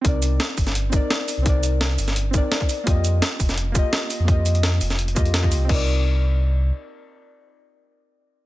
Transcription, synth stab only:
\new Staff \with { instrumentName = "Synth stab" } { \time 4/4 \key c \minor \tempo 4 = 170 <c' ees' bes' d''>2~ <c' ees' bes' d''>8 <c' ees' bes' d''>4. | <c' ees' bes' d''>2~ <c' ees' bes' d''>8 <c' ees' bes' d''>4. | <bes f' g' ees''>2~ <bes f' g' ees''>8 <bes f' g' ees''>4. | <bes f' g' ees''>2~ <bes f' g' ees''>8 <bes f' g' ees''>16 r8 <bes f' g' ees''>8. |
<c' ees' bes' d''>1~ | <c' ees' bes' d''>1 | }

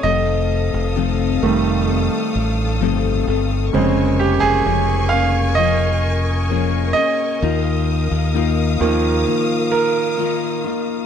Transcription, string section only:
\new Staff \with { instrumentName = "String section" } { \time 4/4 \key ees \mixolydian \tempo 4 = 65 << { <f'' ees'''>1 | <aes'' des'''>1 | <f'' ees'''>1 | } \\ { a'1 | bes'1~ | bes'1 | } >> }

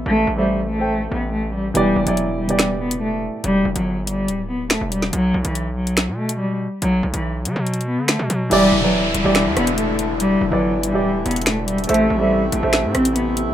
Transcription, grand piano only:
\new Staff \with { instrumentName = "Grand piano" } { \time 4/4 \key e \minor \tempo 4 = 142 r8. <a a' c'' e''>4 <a a' c'' g''>4.~ <a a' c'' g''>16 r8 | <e b g' d''>8. <e b e' d''>4 <e b g' d''>4.~ <e b g' d''>16 r8 | r1 | r1 |
r1 | <e e' g' d''>8. <e e' b' d''>4 <e e' g' d''>4.~ <e e' g' d''>16 r8 | r8. <e e' b' d''>4 <e e' g' d''>4.~ <e e' g' d''>16 r8 | <a a' c'' e''>8. <a a' c'' e''>4 <a a' c'' e''>4.~ <a a' c'' e''>16 r8 | }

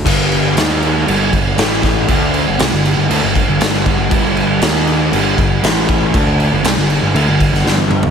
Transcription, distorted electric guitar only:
\new Staff \with { instrumentName = "Distorted electric guitar" } { \clef bass \time 4/4 \key g \minor \tempo 4 = 119 <g, d g>4 <ees bes ees'>4 <g, d g>8 <g, d>8 <a, e a>4 | <d a d'>8. <g, d>16 <c g>16 <g, d>8 <g, d>16 <d a>16 <g, d>8 <g, d>16 <g, d g>8. <g, d>16 | <g, d g>4 <ees bes ees'>4 <g, d g>8 <g, d>8 <a, e a>4 | <d a d'>8. <g, d>16 <c g>16 <g, d>8 <g, d>16 <d a>16 <g, d>8 <g, d>16 <g, d g>8. <g, d>16 | }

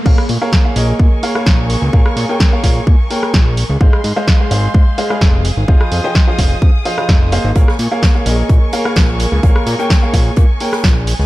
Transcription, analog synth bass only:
\new Staff \with { instrumentName = "Analog synth bass" } { \clef bass \time 4/4 \key bes \minor \tempo 4 = 128 bes,,16 r16 bes,16 r8. bes,,16 r16 bes,16 r8. bes,,8. des,16 | bes,,16 r16 bes,16 r8. bes,,16 r16 bes,16 r8. bes,,8. des,16 | aes,,16 r16 aes,16 r8. aes,,16 r16 aes,16 r8. f,,8. aes,,16 | f,,16 r16 f,16 r8. f,,16 r16 f,16 r8. f,,8. aes,,16 |
bes,,16 r16 bes,16 r8. bes,,16 r16 bes,16 r8. bes,,8. des,16 | bes,,16 r16 bes,16 r8. bes,,16 r16 bes,16 r8. bes,,8. des,16 | }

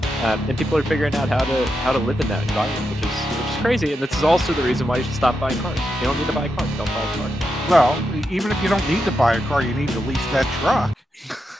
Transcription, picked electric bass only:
\new Staff \with { instrumentName = "Picked electric bass" } { \clef bass \time 4/4 \key cis \minor \tempo 4 = 110 cis,,8 cis,,8 cis,,8 cis,,8 cis,,8 b,,8 e,,8 cis,,8 | cis,,8 gis,,8 cis,,8 cis,,4 cis,,8 r8 b,,8 | cis,,8 cis,,8 cis,,8 cis,,8 cis,,8 b,,8 e,,8 cis,,8 | cis,,8 gis,,8 cis,,8 cis,,4 cis,,8 r8 b,,8 |
cis,,8 cis,,8 cis,,8 cis,,8 cis,,8 b,,8 e,,8 cis,,8 | }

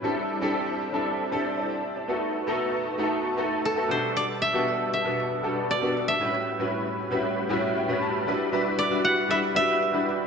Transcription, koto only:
\new Staff \with { instrumentName = "Koto" } { \time 4/4 \key e \minor \tempo 4 = 116 r1 | r2. a'8 c''8 | d''8 e''4 e''4 r8 d''8. e''16~ | e''2. r4 |
r4 d''8 fis''8 e''8 e''4. | }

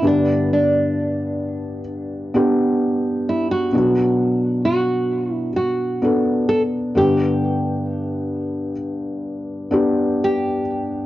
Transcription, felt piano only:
<<
  \new Staff \with { instrumentName = "Felt piano" } { \time 4/4 \key g \lydian \tempo 4 = 65 <b d' g'>2 r8 <b d' g'>4. | <b d' fis'>2 r8 <b d' a'>4 <b d' g'>8~ | <b d' g'>4. r4 <b d' g'>4. | }
  \new Staff \with { instrumentName = "Felt piano" } { \clef bass \time 4/4 \key g \lydian <g, d>1 | <b, fis>2.~ <b, fis>8 <g, d>8~ | <g, d>2.~ <g, d>8 r8 | }
>>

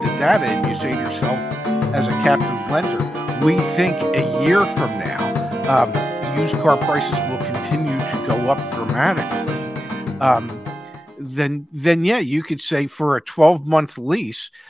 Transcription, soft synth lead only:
\new Staff \with { instrumentName = "Soft synth lead" } { \time 4/4 \key c \minor \tempo 4 = 102 bes''8 g''4 f''8 e''8 d''4 b''8~ | b''8 aes''4 g''8 f''8 ees''4 g''8~ | g''8 f''4 e''8 d''16 c''16 d''8 ees''16 f''16 g''8 | f''16 d''8 f''8 ees''8 d''4. r8. |
r1 | }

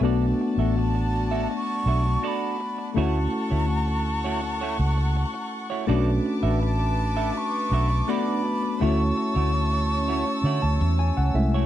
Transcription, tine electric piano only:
\new Staff \with { instrumentName = "Tine electric piano" } { \time 4/4 \key b \minor \tempo 4 = 82 << { r1 | r1 | r1 | r2 r8 a''8 gis''16 fis''16 e''8 | } \\ { <a b d' fis'>1 | <a cis' e' fis'>1 | <a cis' d' fis'>2. <a b d' fis'>4 | <a cis' e' fis'>2.~ <a cis' e' fis'>8 <gis a cis' e'>8 | } >> }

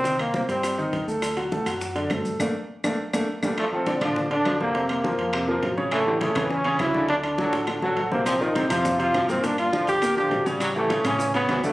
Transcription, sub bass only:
\new Staff \with { instrumentName = "Sub bass" } { \clef bass \time 4/4 \key d \phrygian \tempo 4 = 205 c,4. g,4. d,4~ | d,4. fis,4. g,4 | g,,8 r4 g,,8 r8 g,,8 r8 g,,8 | r4. a,,4. f,,4~ |
f,,4. f,4. a,,4~ | a,,4. e,4. d,4~ | d,4. a,,4 a,,8 bes,,4~ | bes,,4. f,4. g,4~ |
g,4. d,4 bes,,8 a,,4~ | a,,4. a,4. d,4 | }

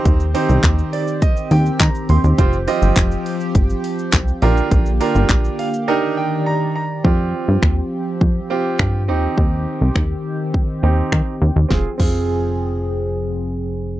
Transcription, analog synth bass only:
\new Staff \with { instrumentName = "Analog synth bass" } { \clef bass \time 4/4 \key f \dorian \tempo 4 = 103 ees,8. c,16 ees,8 r4 ees,8 ees16 r16 ees,16 ees,16 | f,,8. g,,16 f,,8 r8 g,,8 r8 c,8 bes,,8 | bes,,8. g,,16 bes,,8 r2 r8 | f,8. g,16 ees,8 r8 f,8 r8 g,8 ees,8 |
ees,8. c,16 ees,8 r4 ees,8 ees16 r16 ees,16 ees,16 | f,,16 r16 f,,2.~ f,,8 | }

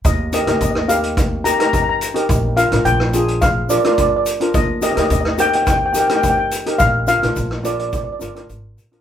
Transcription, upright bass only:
\new Staff \with { instrumentName = "Upright bass" } { \clef bass \time 4/4 \key ees \major \tempo 4 = 106 ees,8. ees,16 ees,2 r4 | bes,,8. bes,,16 bes,,2 r4 | ees,8. ees,16 ees,2 r4 | bes,,8. bes,,16 bes,,4. g,,8 aes,,8 bes,,8 | }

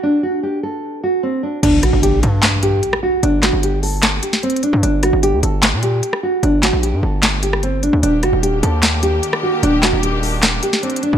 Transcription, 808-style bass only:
\new Staff \with { instrumentName = "808-style bass" } { \clef bass \time 4/4 \key ees \lydian \tempo 4 = 150 r1 | g,,8 a,,16 g,,8. g,4. r4 | g,,8. g,,4.~ g,,16 r4 r16 g,16 | g,,8. g,,8 d,16 g,,8. bes,8. r4 |
g,,8. bes,,8 g,16 g,,2~ g,,16 d,16 | ees,,8 fis,,16 ees,,8. ees,4. r4 | ees,,8. ees,,4.~ ees,,16 r4 r16 ees,16 | }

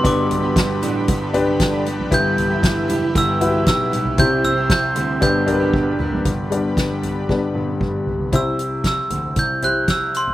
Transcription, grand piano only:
\new Staff \with { instrumentName = "Grand piano" } { \clef bass \time 4/4 \key g \major \tempo 4 = 116 g,,4. a,,8 g,,2 | g,,4. fis,,8 g,,4 b,,8 b,,8 | c,4. d,8 g,,2 | g,,4 g,,4. g,,4. |
c,4~ c,16 r16 d,8 c,2 | }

